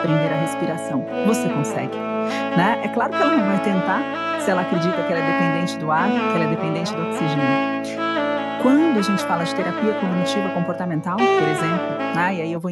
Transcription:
0.00 0.24 A2 medium
0.00 0.24 E3 medium
0.00 0.36 E5 medium
0.06 0.28 D4 medium
0.26 5.14 A2 medium
0.26 5.14 E3 medium
0.26 0.87 C#4 medium
0.35 0.92 C#5 medium
1.09 1.52 B3 medium
1.09 1.17 C#5 soft
1.17 1.59 B4 medium
1.50 1.72 A3 medium
1.58 1.93 A4 medium
1.71 1.90 G3 medium
1.91 2.32 A3 medium
1.91 1.99 B4 soft
2.00 2.38 A4 medium
2.31 2.50 C#4 medium
2.40 2.60 C#5 medium
2.51 2.88 C#4 medium
2.61 2.99 C#5 medium
3.12 3.35 E4 medium
3.33 3.55 D4 medium
3.54 3.74 C#4 medium
3.73 3.96 D4 medium
3.94 4.16 C#4 medium
4.14 4.36 E4 medium
4.34 4.55 D4 medium
4.54 4.76 C#4 medium
4.74 4.95 E4 medium
4.93 5.12 D4 medium
5.13 9.97 A2 medium
5.13 9.96 E3 medium
5.13 5.71 C#4 loud
5.97 6.21 B3 medium
6.21 6.37 A3 medium
6.37 6.57 A3 medium
6.57 6.79 G3 medium
6.78 7.19 A3 medium
7.17 7.37 C#4 medium
7.37 7.75 C#4 medium
7.98 8.19 E4 medium
8.17 8.39 D4 medium
8.38 8.61 C#4 medium
8.59 8.78 D4 medium
8.79 9.00 C#4 medium
8.98 9.20 E4 medium
9.19 9.40 D4 medium
9.38 9.61 C#4 medium
9.60 9.80 E4 medium
9.78 10.00 D4 medium
9.98 12.57 A2 medium
9.98 12.57 E3 medium
9.98 10.07 C#4 medium
10.05 10.14 B3 medium
10.05 10.20 C#5 medium
10.13 10.59 C#4 medium
10.22 10.65 C#5 medium
11.19 11.39 G4 loud
11.27 11.69 G5 medium
11.38 11.60 F#4 medium
11.59 11.79 E4 medium
11.68 12.09 E5 medium
11.78 11.98 D4 medium
11.99 12.17 C#4 medium
12.09 12.27 C#5 soft

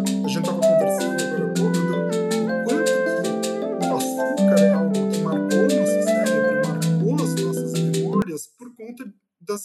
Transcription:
0.00 0.24 C4 medium
0.00 0.24 E5 medium
0.05 0.43 C4 medium
0.05 maracas medium
0.24 0.81 A5 medium
0.43 0.81 C5 medium
0.43 1.00 A5 medium
0.43 maracas medium
0.61 0.82 E5 loud
0.61 1.18 E5 medium
0.61 maracas medium
0.80 0.99 G4 medium
0.80 0.99 D5 loud
0.80 1.18 G5 medium
0.98 1.18 C4 medium
0.98 1.56 F4 medium
0.98 1.55 C5 medium
0.98 1.37 D5 medium
0.98 maracas medium
1.18 1.74 F4 medium
1.18 maracas medium
1.37 1.73 F3 medium
1.37 1.94 G4 medium
1.37 1.92 A4 medium
1.55 1.93 F3 medium
1.55 2.12 C4 medium
1.55 2.11 B4 loud
1.55 maracas medium
1.74 2.12 F3 medium
1.74 2.31 F4 medium
1.74 maracas medium
1.93 2.31 A4 medium
1.93 2.31 D5 medium
1.93 2.50 D5 medium
2.09 2.49 A3 medium
2.09 2.49 A4 loud
2.09 maracas medium
2.31 2.68 A3 medium
2.31 maracas medium
2.47 2.66 C5 medium
2.47 3.06 F5 medium
2.67 3.06 A4 medium
2.67 3.20 C5 loud
2.67 3.24 F5 medium
2.67 maracas medium
2.86 3.41 C5 medium
2.86 maracas medium
3.06 3.25 E4 medium
3.06 3.44 E5 medium
3.22 3.43 A3 medium
3.22 3.65 G4 medium
3.22 3.62 B4 medium
3.22 3.81 C5 medium
3.22 maracas medium
3.43 3.99 C5 medium
3.43 maracas medium
3.62 3.99 C4 medium
3.62 3.73 A4 medium
3.62 4.18 D5 medium
3.62 4.17 E5 medium
3.72 3.84 G4 medium
3.81 4.19 C4 medium
3.81 3.93 F5 medium
3.81 4.37 G5 medium
3.81 maracas medium
3.92 4.00 G4 medium
4.00 4.37 C4 medium
4.00 4.57 C5 medium
4.00 maracas medium
4.16 4.35 C5 medium
4.16 4.56 E5 medium
4.16 4.75 A5 medium
4.20 4.57 A5 medium
4.35 4.75 G3 medium
4.35 4.75 D5 medium
4.35 maracas medium
4.57 4.94 G3 medium
4.57 maracas medium
4.73 4.92 B4 medium
4.73 5.32 E5 medium
4.90 5.27 A4 medium
4.94 5.32 G4 medium
4.94 5.50 E5 medium
4.94 maracas medium
5.12 5.69 B4 medium
5.12 maracas medium
5.28 5.50 B4 medium
5.32 5.51 D4 medium
5.32 5.69 D5 medium
5.49 5.69 G3 medium
5.49 5.68 A4 medium
5.49 6.07 A4 medium
5.49 5.68 C5 medium
5.49 maracas medium
5.69 6.25 A4 medium
5.69 6.04 D5 medium
5.69 maracas medium
5.88 6.24 A3 medium
5.88 6.44 B4 medium
6.06 6.44 A3 medium
6.06 6.25 E5 loud
6.06 6.63 E5 medium
6.06 maracas medium
6.24 6.63 A3 medium
6.24 6.82 A4 medium
6.24 6.64 C5 loud
6.24 maracas medium
6.43 6.81 C5 medium
6.43 7.00 F5 medium
6.43 6.82 F5 medium
6.63 7.01 E3 medium
6.63 7.00 B4 medium
6.63 maracas medium
6.80 7.19 E3 medium
6.80 maracas medium
7.00 7.57 C4 medium
7.18 7.75 C4 medium
7.18 7.56 E4 medium
7.18 7.58 B4 medium
7.18 maracas medium
7.37 7.75 G4 medium
7.37 maracas medium
7.57 7.76 B3 medium
7.57 7.94 B4 medium
7.74 7.93 E3 medium
7.74 8.12 F4 medium
7.74 8.22 G4 medium
7.74 maracas medium
7.94 8.22 G4 medium
7.94 maracas medium
8.12 8.22 G3 medium
8.12 8.22 A4 medium
8.12 8.22 B4 medium

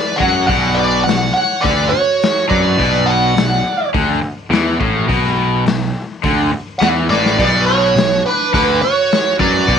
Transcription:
0.00 0.17 B4 medium
0.00 0.19 D5 medium
0.16 0.47 F#3 loud
0.16 0.46 C#5 medium
0.16 0.46 F#5 medium
0.20 0.47 F#2 medium
0.20 kick loud
0.20 snare soft
0.47 1.02 B1 medium
0.47 1.05 B2 loud
0.47 0.75 D5 medium
0.47 0.77 F#5 loud
0.47 kick loud
0.47 open hi-hat medium
0.75 1.04 B4 medium
0.75 1.03 D5 loud
1.04 1.33 B1 medium
1.04 1.29 B2 medium
1.04 1.32 D5 medium
1.04 1.32 F#5 medium
1.04 open hi-hat medium
1.09 snare loud
1.33 1.61 C#5 medium
1.33 1.64 F#5 medium
1.61 1.91 D2 medium
1.61 1.92 D3 medium
1.61 1.89 B4 medium
1.61 1.89 D5 loud
1.61 kick loud
1.61 open hi-hat medium
1.89 2.45 F#4 medium
1.89 2.45 C#5 medium
1.89 muted overdriven electric guitar stroke medium
1.89 muted picked electric bass stroke soft
2.22 snare loud
2.22 open hi-hat medium
2.49 2.77 F#2 medium
2.49 2.78 F#3 loud
2.49 3.03 B4 medium
2.49 3.09 D5 medium
2.49 kick loud
2.78 3.33 B1 medium
2.78 3.35 B2 loud
2.78 kick medium
2.78 open hi-hat soft
3.06 3.90 D5 medium
3.06 3.90 F#5 medium
3.36 3.63 B1 medium
3.36 3.60 B2 medium
3.36 snare loud
3.36 open hi-hat medium
3.94 4.21 D2 medium
3.94 4.22 D3 loud
3.94 kick loud
3.94 open hi-hat medium
4.22 muted overdriven electric guitar stroke medium
4.22 muted picked electric bass stroke soft
4.50 4.78 E2 medium
4.50 4.79 E3 loud
4.50 snare loud
4.50 open hi-hat soft
4.80 5.08 A1 loud
4.80 5.08 A2 loud
4.80 kick loud
5.08 5.63 B1 medium
5.08 5.65 B2 loud
5.08 kick medium
5.08 open hi-hat soft
5.25 snare soft
5.66 5.94 B1 medium
5.66 5.90 B2 medium
5.66 snare loud
5.66 open hi-hat medium
6.23 6.51 D2 medium
6.23 6.52 D3 medium
6.23 kick loud
6.23 open hi-hat medium
6.52 muted picked electric bass stroke soft
6.52 muted overdriven electric guitar stroke medium
6.79 7.09 E2 medium
6.79 7.09 E3 loud
6.79 6.87 F#5 loud
6.79 snare loud
6.79 open hi-hat soft
6.83 6.91 D5 medium
7.10 7.37 A1 medium
7.10 7.38 A2 loud
7.10 7.38 B4 medium
7.10 7.38 D5 medium
7.10 snare medium
7.26 snare medium
7.39 7.93 B1 medium
7.39 7.95 B2 loud
7.39 7.67 B4 medium
7.39 7.66 D5 loud
7.39 kick loud
7.39 open hi-hat medium
7.39 crash medium
7.66 8.22 F#4 medium
7.66 8.21 C#5 loud
7.96 8.23 B1 medium
7.96 8.20 B2 medium
7.96 snare loud
7.96 open hi-hat soft
8.26 8.53 D4 medium
8.26 8.53 B4 medium
8.54 8.81 D2 medium
8.54 8.82 D3 medium
8.54 8.81 D4 medium
8.54 8.84 B4 medium
8.54 kick loud
8.54 open hi-hat medium
8.81 9.37 F#4 medium
8.81 9.36 C#5 medium
8.81 muted overdriven electric guitar stroke medium
8.81 muted picked electric bass stroke soft
9.11 snare loud
9.11 open hi-hat medium
9.39 9.66 F#2 medium
9.39 9.67 F#3 loud
9.39 9.79 B4 medium
9.39 9.79 D5 medium
9.39 kick loud
9.39 snare soft
9.68 9.79 B1 medium
9.68 9.79 B2 medium
9.68 kick loud
9.68 open hi-hat soft

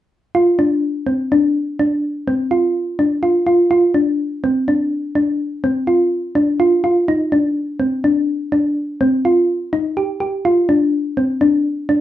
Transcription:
0.35 0.47 F4 medium
0.59 0.84 D4 medium
1.07 1.19 C4 medium
1.32 1.57 D4 medium
1.79 2.04 D4 medium
2.28 2.40 C4 medium
2.51 2.76 F4 medium
2.99 3.12 D4 medium
3.23 3.35 F4 medium
3.47 3.59 F4 medium
3.71 3.83 F4 medium
3.94 4.20 D4 medium
4.44 4.56 C4 medium
4.68 4.93 D4 medium
5.15 5.41 D4 medium
5.64 5.76 C4 medium
5.87 6.13 F4 medium
6.35 6.48 D4 medium
6.60 6.72 F4 medium
6.84 6.97 F4 medium
7.08 7.21 D#4 medium
7.32 7.57 D4 medium
7.80 7.92 C4 medium
8.04 8.29 D4 medium
8.52 8.77 D4 medium
9.01 9.13 C4 medium
9.25 9.50 F4 medium
9.73 9.85 D#4 medium
9.97 10.10 G4 medium
10.20 10.33 G4 medium
10.45 10.58 F4 medium
10.69 10.94 D4 medium
11.17 11.30 C4 medium
11.41 11.66 D4 medium
11.89 12.00 D4 medium

